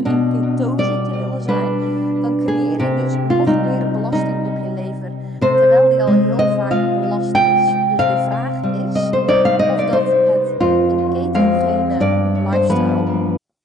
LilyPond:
\new Staff \with { instrumentName = "Nylon-string guitar" } { \time 4/4 \key c \minor \tempo 4 = 91 << { d'4 d''4 b'4. aes'8 | g'8. f'16 ees'4 ees'4. r8 | c''4. ees''8 f''4 g''4 | f''4. ees''16 c''16 d''16 f''16 ees''16 d''16 c''4 |
f'4 f''4 d''8. c''16 b'4 | } \\ { b,4 g4 <g d'>2 | c4 g4 g2 | c4 aes4 <aes f'>2 | c4 g4 <g ees'>2 |
f,4 <aes c'>4 g,4 <f b>4 | } >> }